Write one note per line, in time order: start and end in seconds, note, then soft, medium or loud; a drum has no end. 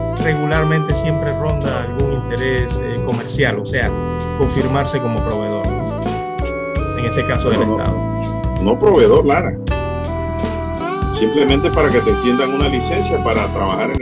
0.00 0.31 A1 medium
0.00 0.43 E3 medium
0.00 0.55 D4 medium
0.00 0.14 E4 medium
0.00 0.55 F#4 medium
0.00 0.56 G4 medium
0.00 0.57 A4 medium
0.00 0.45 B4 medium
0.13 0.19 F4 medium
0.13 closed hi-hat medium
0.17 0.54 F#4 medium
0.17 snare loud
0.52 0.85 E3 medium
0.52 0.86 D4 medium
0.52 0.86 F#4 medium
0.52 0.88 G4 medium
0.52 kick medium
0.52 closed hi-hat medium
0.56 0.87 G4 medium
0.56 0.87 A4 medium
0.89 1.96 F#1 medium
0.89 2.00 F#3 medium
0.89 2.01 E4 medium
0.89 1.66 E4 medium
0.89 2.01 G#4 medium
0.89 kick loud
0.89 closed hi-hat medium
0.93 2.02 A4 medium
0.93 2.02 B4 medium
1.27 closed hi-hat medium
1.49 kick medium
1.61 3.47 B3 medium
1.61 closed hi-hat medium
1.65 snare medium
1.99 2.64 A1 medium
1.99 2.62 A2 medium
1.99 2.63 E3 medium
1.99 2.09 B3 soft
1.99 2.64 D4 medium
1.99 2.64 G4 medium
1.99 kick medium
1.99 closed hi-hat soft
2.03 2.64 B4 medium
2.07 2.67 C3 medium
2.37 closed hi-hat medium
2.58 kick medium
2.71 3.35 A2 medium
2.71 3.36 C3 medium
2.71 3.36 E3 medium
2.71 3.37 D4 medium
2.71 muted fretless electric bass stroke soft
2.71 kick medium
2.71 closed hi-hat medium
2.75 3.37 G4 medium
2.75 3.38 B4 medium
2.94 3.09 B1 medium
2.94 closed hi-hat soft
3.09 snare loud
3.09 closed hi-hat medium
3.33 3.46 C2 medium
3.44 3.77 A2 medium
3.44 3.78 E3 medium
3.44 3.78 C4 medium
3.44 3.79 D4 medium
3.44 closed hi-hat medium
3.48 3.79 G4 medium
3.48 3.79 B4 medium
3.69 3.82 F1 medium
3.81 4.89 E1 medium
3.81 5.05 E3 medium
3.81 5.05 D4 medium
3.81 5.06 F#4 medium
3.81 5.06 G4 medium
3.81 kick loud
3.81 closed hi-hat medium
3.86 4.62 B3 medium
3.86 5.07 A4 medium
4.20 closed hi-hat medium
4.43 kick medium
4.54 closed hi-hat medium
4.59 5.34 D4 medium
4.59 snare medium
4.92 muted fretless electric bass stroke soft
4.92 closed hi-hat soft
5.17 5.30 F#1 medium
5.17 kick medium
5.31 5.70 E4 medium
5.31 closed hi-hat medium
5.52 closed hi-hat soft
5.64 6.17 A1 medium
5.64 6.29 E3 medium
5.64 6.30 D4 medium
5.64 kick medium
5.64 closed hi-hat medium
5.69 6.30 F#4 medium
5.69 5.81 F#4 medium
5.69 6.30 G4 medium
5.69 6.31 B4 medium
5.79 5.92 E4 medium
5.87 5.99 D4 medium
5.87 closed hi-hat soft
5.98 6.04 E4 medium
6.02 6.44 F#4 medium
6.02 snare medium
6.02 closed hi-hat medium
6.38 6.70 E3 medium
6.38 6.71 D4 medium
6.38 6.71 F#4 medium
6.38 6.72 G4 medium
6.38 kick medium
6.38 closed hi-hat medium
6.42 6.80 C#4 medium
6.42 6.72 A4 medium
6.75 7.82 F#1 medium
6.75 7.86 E3 medium
6.75 7.85 F#3 medium
6.75 7.86 C#4 medium
6.75 7.52 D#4 loud
6.75 7.86 G#4 medium
6.75 7.87 A4 medium
6.75 6.85 A#4 medium
6.75 kick medium
6.75 closed hi-hat medium
6.86 7.89 B4 medium
7.13 closed hi-hat medium
7.35 kick medium
7.47 9.33 E4 medium
7.47 closed hi-hat medium
7.52 snare medium
7.84 8.37 A1 medium
7.84 8.49 A2 medium
7.84 8.49 G3 medium
7.84 8.50 C4 medium
7.84 kick medium
7.84 closed hi-hat soft
7.89 8.50 D4 medium
7.89 8.51 B4 medium
8.23 closed hi-hat medium
8.44 8.57 B1 medium
8.44 kick medium
8.56 9.22 A2 medium
8.56 9.22 G3 medium
8.56 kick medium
8.56 closed hi-hat medium
8.61 9.23 C4 medium
8.61 9.23 D4 medium
8.61 8.69 A#4 medium
8.70 9.27 B4 medium
8.81 8.94 C2 medium
8.94 9.27 B1 medium
8.94 snare loud
8.94 closed hi-hat medium
9.16 kick medium
9.29 9.52 F1 medium
9.29 9.63 A2 medium
9.29 9.64 G3 medium
9.29 closed hi-hat medium
9.33 9.64 C4 medium
9.33 9.65 D4 medium
9.33 9.65 B4 medium
9.67 10.74 E1 medium
9.67 10.62 E3 medium
9.67 13.98 G3 medium
9.67 10.62 B3 medium
9.67 10.62 D4 medium
9.67 10.09 D4 medium
9.67 10.63 F#4 medium
9.67 13.98 F#5 medium
9.67 12.58 D6 medium
9.67 kick loud
9.67 closed hi-hat medium
9.72 10.64 G4 medium
10.04 closed hi-hat medium
10.04 muted conga soft
10.04 high conga soft
10.08 10.80 E4 medium
10.27 high conga medium
10.39 closed hi-hat medium
10.43 snare loud
10.64 high conga medium
10.76 11.24 E3 medium
10.76 11.25 B3 medium
10.76 11.26 D4 medium
10.76 11.18 G4 medium
10.76 11.26 F#5 medium
10.76 muted fretless electric bass stroke soft
10.76 closed hi-hat medium
10.76 muted conga soft
10.76 low conga medium
10.81 11.26 G4 medium
11.02 11.14 F#1 medium
11.02 kick medium
11.15 11.48 A4 loud
11.15 closed hi-hat medium
11.15 muted conga soft
11.37 12.41 E3 medium
11.37 12.41 B3 medium
11.37 12.42 D4 medium
11.37 12.42 F#5 medium
11.41 12.43 G4 medium
11.47 12.02 G1 medium
11.47 11.54 F#4 medium
11.47 kick loud
11.47 muted conga soft
11.47 high conga medium
11.51 12.62 G4 loud
11.51 closed hi-hat medium
11.71 kick medium
11.71 closed hi-hat soft
11.87 snare loud
11.87 closed hi-hat medium
12.09 kick medium
12.09 low conga medium
12.22 closed hi-hat medium
12.22 muted conga soft
12.22 high conga medium
12.59 13.67 E1 medium
12.59 13.54 E3 medium
12.59 13.55 B3 medium
12.59 13.56 D4 medium
12.59 13.26 F#4 loud
12.59 13.98 C#6 medium
12.59 kick loud
12.59 closed hi-hat medium
12.64 13.56 F#4 medium
12.64 12.71 G#4 medium
12.71 13.60 A4 medium
12.96 closed hi-hat medium
12.96 muted conga soft
12.96 high conga soft
13.18 high conga medium
13.30 13.37 D#4 medium
13.30 closed hi-hat medium
13.35 13.98 E4 medium
13.35 snare loud
13.56 high conga medium
13.69 13.98 E3 medium
13.69 13.98 B3 medium
13.69 13.98 D4 medium
13.69 13.98 F#4 medium
13.69 muted fretless electric bass stroke soft
13.69 closed hi-hat medium
13.69 muted conga soft
13.69 low conga medium
13.74 13.98 A4 medium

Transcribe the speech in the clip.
regularmente siempre ronda algún interés eh, comercial, o sea, confirmarse como proveedor, ¿no? En este caso del Estado. No proveedor, Lara simplemente para que te extiendan una licencia para trabajar en